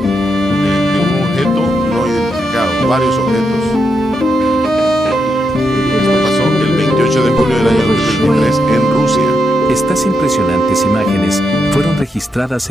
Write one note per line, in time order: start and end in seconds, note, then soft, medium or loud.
0.04 2.78 G2 medium
0.04 1.36 D4 medium
0.04 1.38 D5 medium
0.50 2.32 D3 soft
0.98 2.78 F3 soft
1.36 1.48 D4 soft
1.36 1.46 D5 medium
1.44 2.77 A#3 soft
1.44 1.93 C4 medium
1.44 1.93 C5 medium
1.91 1.99 A#3 medium
1.91 1.99 A#4 medium
1.98 2.09 C4 soft
1.98 2.08 C5 medium
2.06 2.31 A#3 medium
2.06 2.32 A#4 medium
2.32 2.40 D#4 soft
2.32 2.41 D#5 medium
2.39 2.86 D4 medium
2.39 2.84 D5 medium
2.80 5.51 C3 medium
2.80 3.29 C5 medium
2.84 3.30 C4 medium
3.26 5.06 A3 soft
3.26 3.76 A#3 medium
3.26 3.77 A#4 medium
3.74 4.14 A3 medium
3.74 5.52 C4 soft
3.74 4.15 A4 medium
4.13 4.22 D4 soft
4.13 4.22 D5 medium
4.20 4.67 C4 medium
4.20 5.52 D#4 soft
4.20 4.66 C5 medium
4.64 5.13 D#4 medium
4.64 5.13 D#5 loud
5.11 5.56 C4 medium
5.11 5.58 C5 medium
5.55 8.19 C3 medium
5.55 6.91 D4 medium
5.55 6.92 D5 medium
5.99 7.74 G3 medium
6.45 8.19 D#3 medium
6.89 7.34 C4 medium
6.89 8.19 G4 medium
6.89 7.38 C5 medium
7.33 7.79 A#3 medium
7.37 7.81 A#4 medium
7.77 8.25 D4 medium
7.77 8.27 D5 medium
8.23 11.02 D3 medium
8.23 10.10 C4 medium
8.23 10.11 C5 medium
8.69 10.54 A3 soft
9.14 11.01 F#4 soft
9.62 11.02 A4 soft
10.12 11.11 C4 medium
10.12 11.09 C5 medium
11.06 12.02 G2 soft
11.06 12.01 D4 medium
11.06 12.00 D5 medium
11.53 12.02 D3 soft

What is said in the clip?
de, de un objeto no identificado, varios objetos. Esto pasó el 28 de julio del año 2023 en Rusia. Estas impresionantes imágenes fueron registradas